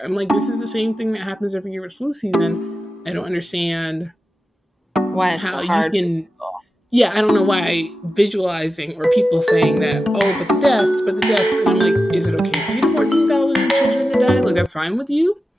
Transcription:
0.30 2.30 A3 medium
0.30 2.30 C#4 medium
0.30 2.30 D4 medium
0.30 2.30 F#4 medium
2.34 4.63 A3 medium
2.34 4.63 C#4 medium
2.34 4.63 E4 medium
2.34 4.63 G4 medium
4.96 7.25 G3 medium
4.96 7.25 B3 medium
4.96 7.25 D4 medium
4.96 7.25 F#4 medium
7.29 9.58 A3 medium
7.29 9.58 C#4 medium
7.29 9.58 E4 medium
7.29 9.59 F#4 medium
9.04 9.45 B4 medium
9.48 10.83 A4 medium
9.62 9.71 D3 medium
9.62 10.15 A3 medium
9.62 10.15 C#4 medium
9.62 10.15 D4 medium
9.62 10.15 F#4 medium
9.77 9.85 F#3 medium
9.92 10.00 D3 medium
10.06 10.14 A3 medium
10.21 10.29 F#3 medium
10.21 finger snap loud
10.35 10.44 C#4 medium
10.49 10.58 A3 loud
10.49 10.58 C#4 medium
10.49 10.58 D4 loud
10.49 10.59 D4 medium
10.49 10.59 F#4 loud
10.64 11.35 A3 medium
10.64 11.35 C#4 medium
10.64 10.73 D4 medium
10.64 11.35 D4 medium
10.64 11.35 F#4 medium
10.79 11.33 F#4 medium
11.22 11.31 A3 medium
11.22 finger snap medium
11.37 11.78 A4 medium
11.37 finger snap loud
11.52 11.60 C#4 medium
11.66 12.59 A3 medium
11.66 12.59 C#4 medium
11.66 12.59 E4 medium
11.66 12.60 G4 medium
11.81 11.89 A3 medium
11.81 13.16 G4 medium
11.95 12.04 A2 medium
12.10 12.18 E3 medium
12.24 12.33 A2 medium
12.39 12.47 G3 medium
12.54 12.62 E3 medium
12.54 finger snap loud
12.68 12.77 A3 medium
12.82 12.91 A3 medium
12.82 12.91 C#4 medium
12.82 12.91 C#4 loud
12.82 12.92 E4 medium
12.82 12.92 F#4 loud
12.97 13.68 A3 medium
12.97 13.68 C#4 medium
12.97 13.06 C#4 medium
12.97 13.68 E4 medium
12.97 13.68 A4 medium
13.12 13.66 E4 medium
13.55 13.64 G3 medium
13.55 finger snap medium
13.70 14.15 C#5 loud
13.70 finger snap loud
13.85 13.93 A3 medium
14.14 14.22 A3 medium
14.14 14.66 B4 loud
14.28 14.37 G2 medium
14.28 14.66 G3 medium
14.28 14.66 B3 medium
14.28 14.66 D4 medium
14.28 14.66 F#4 medium
14.43 14.51 F#3 medium
14.58 14.66 G2 medium

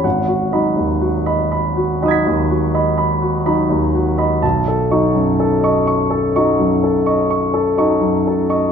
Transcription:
0.04 0.51 G#1 soft
0.04 0.43 F#5 soft
0.28 0.67 F#4 soft
0.52 1.99 F#3 soft
0.52 1.99 D#4 soft
0.52 0.75 D#5 soft
0.52 0.75 B5 soft
0.76 1.17 D#2 soft
1.01 1.42 F#4 soft
1.26 1.49 D#5 soft
1.26 1.50 B5 soft
1.52 1.92 B5 soft
1.77 2.17 F#4 soft
2.02 3.42 F#3 soft
2.02 3.42 D#4 soft
2.02 2.25 D#5 soft
2.02 4.39 F#5 soft
2.02 2.25 B5 soft
2.02 4.40 D#6 soft
2.08 4.42 G#6 soft
2.08 4.43 B6 soft
2.26 2.65 D#2 soft
2.50 2.89 F#4 soft
2.74 2.96 D#5 soft
2.74 2.96 B5 soft
2.98 3.36 B5 soft
3.22 3.60 F#4 soft
3.46 4.39 F#3 soft
3.46 4.39 D#4 soft
3.46 3.67 D#5 soft
3.46 3.67 B5 soft
3.70 4.08 D#2 soft
3.95 4.34 F#4 soft
4.18 4.40 D#5 soft
4.18 4.41 B5 soft
4.42 4.90 B1 soft
4.42 4.82 A5 soft
4.68 5.07 A4 soft
4.91 6.31 F#3 soft
4.91 6.31 D#4 soft
4.91 5.13 D#5 soft
4.91 5.13 C#6 soft
5.15 5.54 F#2 soft
5.40 5.78 A4 soft
5.63 5.85 D#5 soft
5.63 5.86 C#6 soft
5.87 6.26 C#6 soft
6.10 6.49 A4 soft
6.36 7.74 F#3 soft
6.36 7.74 D#4 soft
6.36 6.57 D#5 soft
6.36 6.57 C#6 soft
6.59 6.97 F#2 soft
6.84 7.21 A4 soft
7.06 7.28 D#5 soft
7.06 7.28 C#6 soft
7.30 7.68 C#6 soft
7.54 7.92 A4 soft
7.77 8.72 F#3 soft
7.77 8.72 D#4 soft
7.77 7.99 D#5 soft
7.77 8.00 C#6 soft
8.01 8.41 F#2 soft
8.27 8.66 A4 soft
8.50 8.72 D#5 soft
8.50 8.72 C#6 soft

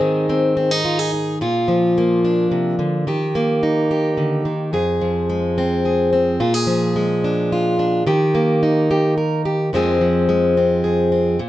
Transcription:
0.00 1.36 G#2 medium
0.00 1.40 D#3 medium
0.00 0.28 C4 medium
0.00 0.56 D#4 medium
0.00 0.84 G#4 medium
0.29 0.56 C4 soft
0.57 0.71 C4 medium
0.71 1.12 D#4 soft
0.85 0.99 F4 soft
0.99 1.40 G#4 soft
1.14 1.37 D#4 soft
1.41 2.51 A#2 medium
1.41 3.07 F4 medium
1.68 3.03 F3 medium
1.98 3.04 A#3 soft
2.25 3.04 D4 soft
2.51 2.78 C3 medium
2.79 3.06 D3 medium
3.07 4.44 D#3 medium
3.07 3.90 G4 medium
3.35 4.70 A#3 medium
3.63 4.70 D#4 soft
3.91 4.70 G4 medium
4.17 4.45 D3 medium
4.45 4.73 D#3 soft
4.73 6.39 F2 medium
4.73 5.84 G#4 medium
5.01 6.37 F3 medium
5.30 6.95 G#3 medium
5.58 6.12 C4 medium
5.85 6.37 G#4 soft
6.13 6.40 C4 medium
6.40 8.06 A#2 medium
6.40 6.54 F4 medium
6.54 7.51 G#4 soft
6.67 8.03 F3 medium
6.96 8.06 G#3 soft
7.24 7.78 D4 soft
7.52 8.07 F4 soft
7.79 8.03 D4 soft
8.07 9.73 D#3 medium
8.07 8.89 G4 medium
8.35 9.70 A#3 medium
8.63 9.70 D#4 soft
8.91 9.17 G4 medium
9.18 9.45 A#4 soft
9.45 9.69 G4 medium
9.73 11.39 F2 medium
9.73 10.00 F3 medium
9.73 10.28 G#3 medium
9.73 10.56 C4 medium
9.73 10.83 G#4 medium
10.01 11.36 F3 medium
10.29 11.39 G#3 soft
10.57 11.11 C4 medium
10.84 11.36 G#4 soft
11.12 11.39 C4 soft
11.39 11.49 A#2 medium

